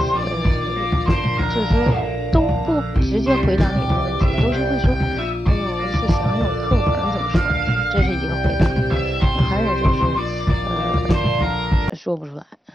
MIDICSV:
0, 0, Header, 1, 6, 480
1, 0, Start_track
1, 0, Tempo, 625652
1, 351, Time_signature, 4, 2, 24, 8
1, 9127, End_track
2, 0, Start_track
2, 0, Title_t, "Lead electric guitar"
2, 0, Program_c, 0, 29
2, 0, Note_on_c, 0, 72, 83
2, 120, Note_on_c, 0, 74, 81
2, 141, Note_off_c, 0, 72, 0
2, 339, Note_off_c, 0, 74, 0
2, 348, Note_on_c, 0, 74, 89
2, 798, Note_off_c, 0, 74, 0
2, 813, Note_on_c, 0, 72, 70
2, 1059, Note_off_c, 0, 72, 0
2, 1062, Note_on_c, 0, 70, 69
2, 1515, Note_off_c, 0, 70, 0
2, 2507, Note_on_c, 0, 72, 94
2, 2572, Note_off_c, 0, 72, 0
2, 2746, Note_on_c, 0, 74, 96
2, 3229, Note_off_c, 0, 74, 0
2, 3232, Note_on_c, 0, 76, 100
2, 3469, Note_on_c, 0, 79, 91
2, 3477, Note_off_c, 0, 76, 0
2, 3692, Note_off_c, 0, 79, 0
2, 3715, Note_on_c, 0, 79, 98
2, 3959, Note_off_c, 0, 79, 0
2, 3977, Note_on_c, 0, 76, 88
2, 4038, Note_off_c, 0, 76, 0
2, 4195, Note_on_c, 0, 74, 98
2, 5635, Note_off_c, 0, 74, 0
2, 5638, Note_on_c, 0, 77, 90
2, 6113, Note_on_c, 0, 79, 97
2, 6128, Note_off_c, 0, 77, 0
2, 6835, Note_on_c, 0, 76, 84
2, 6853, Note_off_c, 0, 79, 0
2, 7068, Note_on_c, 0, 72, 77
2, 7080, Note_off_c, 0, 76, 0
2, 7802, Note_on_c, 0, 74, 80
2, 7811, Note_off_c, 0, 72, 0
2, 8043, Note_off_c, 0, 74, 0
2, 8062, Note_on_c, 0, 74, 89
2, 8495, Note_off_c, 0, 74, 0
2, 8544, Note_on_c, 0, 72, 78
2, 8751, Note_off_c, 0, 72, 0
2, 8760, Note_on_c, 0, 70, 72
2, 9127, Note_off_c, 0, 70, 0
2, 9127, End_track
3, 0, Start_track
3, 0, Title_t, "Tonewheel organ"
3, 0, Program_c, 1, 16
3, 0, Note_on_c, 1, 55, 63
3, 0, Note_on_c, 1, 60, 54
3, 0, Note_on_c, 1, 64, 53
3, 0, Note_on_c, 1, 72, 74
3, 82, Note_off_c, 1, 60, 0
3, 83, Note_off_c, 1, 72, 0
3, 85, Note_off_c, 1, 64, 0
3, 86, Note_off_c, 1, 55, 0
3, 96, Note_on_c, 1, 53, 62
3, 102, Note_on_c, 1, 58, 58
3, 106, Note_on_c, 1, 70, 69
3, 109, Note_on_c, 1, 62, 59
3, 2240, Note_off_c, 1, 53, 0
3, 2243, Note_off_c, 1, 58, 0
3, 2245, Note_off_c, 1, 70, 0
3, 2246, Note_off_c, 1, 62, 0
3, 2259, Note_on_c, 1, 64, 53
3, 2260, Note_on_c, 1, 72, 64
3, 2268, Note_on_c, 1, 55, 63
3, 2276, Note_on_c, 1, 60, 58
3, 3926, Note_off_c, 1, 64, 0
3, 3927, Note_off_c, 1, 72, 0
3, 3931, Note_off_c, 1, 55, 0
3, 3935, Note_off_c, 1, 60, 0
3, 3947, Note_on_c, 1, 65, 52
3, 3962, Note_on_c, 1, 62, 56
3, 3962, Note_on_c, 1, 74, 72
3, 3964, Note_on_c, 1, 58, 64
3, 6087, Note_off_c, 1, 65, 0
3, 6095, Note_off_c, 1, 62, 0
3, 6095, Note_off_c, 1, 74, 0
3, 6096, Note_off_c, 1, 58, 0
3, 6110, Note_on_c, 1, 72, 67
3, 6117, Note_on_c, 1, 60, 58
3, 6119, Note_on_c, 1, 64, 58
3, 6123, Note_on_c, 1, 55, 63
3, 7774, Note_off_c, 1, 72, 0
3, 7777, Note_off_c, 1, 60, 0
3, 7778, Note_off_c, 1, 64, 0
3, 7780, Note_off_c, 1, 55, 0
3, 7800, Note_on_c, 1, 53, 65
3, 7806, Note_on_c, 1, 62, 53
3, 7808, Note_on_c, 1, 58, 57
3, 7808, Note_on_c, 1, 70, 71
3, 9127, Note_off_c, 1, 53, 0
3, 9127, Note_off_c, 1, 58, 0
3, 9127, Note_off_c, 1, 62, 0
3, 9127, Note_off_c, 1, 70, 0
3, 9127, End_track
4, 0, Start_track
4, 0, Title_t, "Clean electric guitar"
4, 0, Program_c, 2, 27
4, 0, Note_on_c, 2, 52, 70
4, 0, Note_on_c, 2, 55, 67
4, 0, Note_on_c, 2, 60, 57
4, 104, Note_off_c, 2, 52, 0
4, 104, Note_off_c, 2, 55, 0
4, 104, Note_on_c, 2, 46, 62
4, 111, Note_off_c, 2, 60, 0
4, 334, Note_off_c, 2, 46, 0
4, 343, Note_on_c, 2, 46, 65
4, 585, Note_on_c, 2, 58, 70
4, 829, Note_on_c, 2, 62, 72
4, 1069, Note_on_c, 2, 50, 68
4, 1304, Note_off_c, 2, 62, 0
4, 1313, Note_on_c, 2, 62, 67
4, 1535, Note_off_c, 2, 58, 0
4, 1545, Note_on_c, 2, 58, 67
4, 1546, Note_off_c, 2, 46, 0
4, 1795, Note_off_c, 2, 62, 0
4, 1804, Note_on_c, 2, 62, 66
4, 2036, Note_off_c, 2, 50, 0
4, 2046, Note_on_c, 2, 50, 65
4, 2267, Note_off_c, 2, 58, 0
4, 2277, Note_off_c, 2, 50, 0
4, 2277, Note_off_c, 2, 62, 0
4, 2279, Note_on_c, 2, 48, 72
4, 2524, Note_on_c, 2, 55, 71
4, 2767, Note_on_c, 2, 60, 77
4, 3002, Note_on_c, 2, 52, 67
4, 3229, Note_off_c, 2, 60, 0
4, 3238, Note_on_c, 2, 60, 69
4, 3467, Note_off_c, 2, 55, 0
4, 3473, Note_off_c, 2, 48, 0
4, 3477, Note_on_c, 2, 55, 71
4, 3704, Note_off_c, 2, 60, 0
4, 3713, Note_on_c, 2, 60, 60
4, 3951, Note_off_c, 2, 60, 0
4, 3952, Note_off_c, 2, 55, 0
4, 3955, Note_off_c, 2, 52, 0
4, 3964, Note_on_c, 2, 46, 63
4, 4190, Note_off_c, 2, 46, 0
4, 4199, Note_on_c, 2, 46, 66
4, 4444, Note_on_c, 2, 58, 71
4, 4671, Note_on_c, 2, 62, 70
4, 4915, Note_on_c, 2, 50, 71
4, 5150, Note_off_c, 2, 62, 0
4, 5159, Note_on_c, 2, 62, 68
4, 5394, Note_off_c, 2, 46, 0
4, 5395, Note_off_c, 2, 58, 0
4, 5405, Note_on_c, 2, 58, 70
4, 5639, Note_off_c, 2, 62, 0
4, 5648, Note_on_c, 2, 62, 58
4, 5870, Note_off_c, 2, 50, 0
4, 5879, Note_on_c, 2, 50, 56
4, 6114, Note_off_c, 2, 50, 0
4, 6117, Note_off_c, 2, 58, 0
4, 6119, Note_off_c, 2, 62, 0
4, 6123, Note_on_c, 2, 48, 67
4, 6357, Note_on_c, 2, 55, 69
4, 6602, Note_on_c, 2, 60, 76
4, 6840, Note_on_c, 2, 52, 63
4, 7066, Note_off_c, 2, 60, 0
4, 7075, Note_on_c, 2, 60, 67
4, 7306, Note_off_c, 2, 55, 0
4, 7315, Note_on_c, 2, 55, 64
4, 7317, Note_off_c, 2, 48, 0
4, 7542, Note_off_c, 2, 60, 0
4, 7552, Note_on_c, 2, 60, 66
4, 7790, Note_on_c, 2, 46, 57
4, 7791, Note_off_c, 2, 60, 0
4, 7793, Note_off_c, 2, 55, 0
4, 7796, Note_off_c, 2, 52, 0
4, 8028, Note_off_c, 2, 46, 0
4, 8038, Note_on_c, 2, 46, 66
4, 8270, Note_on_c, 2, 58, 69
4, 8513, Note_on_c, 2, 62, 76
4, 8746, Note_on_c, 2, 50, 67
4, 8972, Note_off_c, 2, 62, 0
4, 8981, Note_on_c, 2, 62, 71
4, 9127, Note_off_c, 2, 46, 0
4, 9127, Note_off_c, 2, 50, 0
4, 9127, Note_off_c, 2, 58, 0
4, 9127, Note_off_c, 2, 62, 0
4, 9127, End_track
5, 0, Start_track
5, 0, Title_t, "Fingered electric bass"
5, 0, Program_c, 3, 33
5, 0, Note_on_c, 3, 48, 81
5, 91, Note_off_c, 3, 48, 0
5, 97, Note_on_c, 3, 34, 76
5, 328, Note_off_c, 3, 34, 0
5, 347, Note_on_c, 3, 34, 80
5, 799, Note_off_c, 3, 34, 0
5, 827, Note_on_c, 3, 31, 81
5, 1054, Note_off_c, 3, 31, 0
5, 1069, Note_on_c, 3, 34, 91
5, 1295, Note_off_c, 3, 34, 0
5, 1305, Note_on_c, 3, 43, 82
5, 1532, Note_off_c, 3, 43, 0
5, 1548, Note_on_c, 3, 34, 92
5, 1774, Note_off_c, 3, 34, 0
5, 1785, Note_on_c, 3, 34, 80
5, 2012, Note_off_c, 3, 34, 0
5, 2030, Note_on_c, 3, 34, 84
5, 2254, Note_off_c, 3, 34, 0
5, 2265, Note_on_c, 3, 36, 87
5, 2492, Note_off_c, 3, 36, 0
5, 2507, Note_on_c, 3, 36, 88
5, 2733, Note_off_c, 3, 36, 0
5, 2746, Note_on_c, 3, 36, 92
5, 2969, Note_off_c, 3, 36, 0
5, 2973, Note_on_c, 3, 36, 88
5, 3206, Note_off_c, 3, 36, 0
5, 3227, Note_on_c, 3, 36, 79
5, 3453, Note_off_c, 3, 36, 0
5, 3457, Note_on_c, 3, 36, 89
5, 3687, Note_off_c, 3, 36, 0
5, 3715, Note_on_c, 3, 36, 86
5, 3931, Note_off_c, 3, 36, 0
5, 3936, Note_on_c, 3, 34, 77
5, 4167, Note_off_c, 3, 34, 0
5, 4194, Note_on_c, 3, 34, 71
5, 4642, Note_off_c, 3, 34, 0
5, 4669, Note_on_c, 3, 31, 78
5, 4894, Note_off_c, 3, 31, 0
5, 4922, Note_on_c, 3, 34, 92
5, 5141, Note_off_c, 3, 34, 0
5, 5151, Note_on_c, 3, 43, 84
5, 5375, Note_off_c, 3, 43, 0
5, 5404, Note_on_c, 3, 34, 78
5, 5622, Note_off_c, 3, 34, 0
5, 5628, Note_on_c, 3, 34, 86
5, 5854, Note_off_c, 3, 34, 0
5, 5880, Note_on_c, 3, 34, 76
5, 6100, Note_off_c, 3, 34, 0
5, 6117, Note_on_c, 3, 36, 72
5, 6339, Note_off_c, 3, 36, 0
5, 6351, Note_on_c, 3, 36, 88
5, 6576, Note_off_c, 3, 36, 0
5, 6593, Note_on_c, 3, 36, 87
5, 6817, Note_off_c, 3, 36, 0
5, 6834, Note_on_c, 3, 36, 87
5, 7057, Note_off_c, 3, 36, 0
5, 7077, Note_on_c, 3, 36, 85
5, 7299, Note_off_c, 3, 36, 0
5, 7315, Note_on_c, 3, 36, 88
5, 7538, Note_off_c, 3, 36, 0
5, 7553, Note_on_c, 3, 48, 82
5, 7777, Note_off_c, 3, 48, 0
5, 7788, Note_on_c, 3, 34, 75
5, 8014, Note_off_c, 3, 34, 0
5, 8034, Note_on_c, 3, 34, 80
5, 8482, Note_off_c, 3, 34, 0
5, 8511, Note_on_c, 3, 31, 87
5, 8731, Note_off_c, 3, 31, 0
5, 8735, Note_on_c, 3, 34, 89
5, 8967, Note_off_c, 3, 34, 0
5, 8987, Note_on_c, 3, 43, 91
5, 9127, Note_off_c, 3, 43, 0
5, 9127, End_track
6, 0, Start_track
6, 0, Title_t, "Drums"
6, 341, Note_on_c, 9, 43, 77
6, 344, Note_on_c, 9, 36, 93
6, 418, Note_off_c, 9, 43, 0
6, 421, Note_off_c, 9, 36, 0
6, 708, Note_on_c, 9, 43, 89
6, 784, Note_off_c, 9, 43, 0
6, 827, Note_on_c, 9, 36, 105
6, 836, Note_on_c, 9, 38, 72
6, 904, Note_off_c, 9, 36, 0
6, 913, Note_off_c, 9, 38, 0
6, 951, Note_on_c, 9, 47, 77
6, 1028, Note_off_c, 9, 47, 0
6, 1069, Note_on_c, 9, 43, 76
6, 1146, Note_off_c, 9, 43, 0
6, 1307, Note_on_c, 9, 36, 106
6, 1384, Note_off_c, 9, 36, 0
6, 1429, Note_on_c, 9, 43, 83
6, 1429, Note_on_c, 9, 47, 87
6, 1506, Note_off_c, 9, 43, 0
6, 1506, Note_off_c, 9, 47, 0
6, 1787, Note_on_c, 9, 36, 105
6, 1864, Note_off_c, 9, 36, 0
6, 1909, Note_on_c, 9, 43, 82
6, 1986, Note_off_c, 9, 43, 0
6, 2269, Note_on_c, 9, 36, 95
6, 2271, Note_on_c, 9, 43, 82
6, 2345, Note_off_c, 9, 36, 0
6, 2347, Note_off_c, 9, 43, 0
6, 2632, Note_on_c, 9, 43, 91
6, 2709, Note_off_c, 9, 43, 0
6, 2749, Note_on_c, 9, 36, 113
6, 2760, Note_on_c, 9, 38, 73
6, 2826, Note_off_c, 9, 36, 0
6, 2836, Note_off_c, 9, 38, 0
6, 2875, Note_on_c, 9, 47, 71
6, 2952, Note_off_c, 9, 47, 0
6, 2992, Note_on_c, 9, 43, 84
6, 3069, Note_off_c, 9, 43, 0
6, 3232, Note_on_c, 9, 36, 102
6, 3309, Note_off_c, 9, 36, 0
6, 3360, Note_on_c, 9, 43, 93
6, 3360, Note_on_c, 9, 47, 82
6, 3437, Note_off_c, 9, 43, 0
6, 3437, Note_off_c, 9, 47, 0
6, 3711, Note_on_c, 9, 36, 98
6, 3788, Note_off_c, 9, 36, 0
6, 3839, Note_on_c, 9, 43, 78
6, 3915, Note_off_c, 9, 43, 0
6, 4193, Note_on_c, 9, 36, 96
6, 4199, Note_on_c, 9, 43, 73
6, 4270, Note_off_c, 9, 36, 0
6, 4275, Note_off_c, 9, 43, 0
6, 4556, Note_on_c, 9, 43, 82
6, 4632, Note_off_c, 9, 43, 0
6, 4669, Note_on_c, 9, 36, 106
6, 4673, Note_on_c, 9, 38, 73
6, 4746, Note_off_c, 9, 36, 0
6, 4750, Note_off_c, 9, 38, 0
6, 4789, Note_on_c, 9, 47, 82
6, 4865, Note_off_c, 9, 47, 0
6, 4915, Note_on_c, 9, 43, 74
6, 4992, Note_off_c, 9, 43, 0
6, 5150, Note_on_c, 9, 36, 94
6, 5227, Note_off_c, 9, 36, 0
6, 5267, Note_on_c, 9, 43, 87
6, 5344, Note_off_c, 9, 43, 0
6, 5632, Note_on_c, 9, 36, 103
6, 5637, Note_on_c, 9, 38, 76
6, 5709, Note_off_c, 9, 36, 0
6, 5713, Note_off_c, 9, 38, 0
6, 5754, Note_on_c, 9, 43, 76
6, 5831, Note_off_c, 9, 43, 0
6, 5885, Note_on_c, 9, 47, 74
6, 5962, Note_off_c, 9, 47, 0
6, 6117, Note_on_c, 9, 36, 95
6, 6122, Note_on_c, 9, 43, 72
6, 6194, Note_off_c, 9, 36, 0
6, 6199, Note_off_c, 9, 43, 0
6, 6477, Note_on_c, 9, 43, 87
6, 6554, Note_off_c, 9, 43, 0
6, 6596, Note_on_c, 9, 36, 107
6, 6607, Note_on_c, 9, 38, 76
6, 6672, Note_off_c, 9, 36, 0
6, 6684, Note_off_c, 9, 38, 0
6, 6723, Note_on_c, 9, 47, 77
6, 6800, Note_off_c, 9, 47, 0
6, 6837, Note_on_c, 9, 43, 75
6, 6913, Note_off_c, 9, 43, 0
6, 7074, Note_on_c, 9, 36, 102
6, 7151, Note_off_c, 9, 36, 0
6, 7202, Note_on_c, 9, 43, 88
6, 7202, Note_on_c, 9, 47, 81
6, 7278, Note_off_c, 9, 43, 0
6, 7278, Note_off_c, 9, 47, 0
6, 7555, Note_on_c, 9, 36, 105
6, 7631, Note_off_c, 9, 36, 0
6, 7683, Note_on_c, 9, 43, 77
6, 7760, Note_off_c, 9, 43, 0
6, 8035, Note_on_c, 9, 36, 90
6, 8045, Note_on_c, 9, 43, 74
6, 8112, Note_off_c, 9, 36, 0
6, 8121, Note_off_c, 9, 43, 0
6, 8393, Note_on_c, 9, 43, 86
6, 8470, Note_off_c, 9, 43, 0
6, 8509, Note_on_c, 9, 36, 95
6, 8516, Note_on_c, 9, 38, 75
6, 8586, Note_off_c, 9, 36, 0
6, 8593, Note_off_c, 9, 38, 0
6, 8625, Note_on_c, 9, 47, 77
6, 8702, Note_off_c, 9, 47, 0
6, 8749, Note_on_c, 9, 43, 75
6, 8826, Note_off_c, 9, 43, 0
6, 8990, Note_on_c, 9, 36, 106
6, 9067, Note_off_c, 9, 36, 0
6, 9127, End_track
0, 0, End_of_file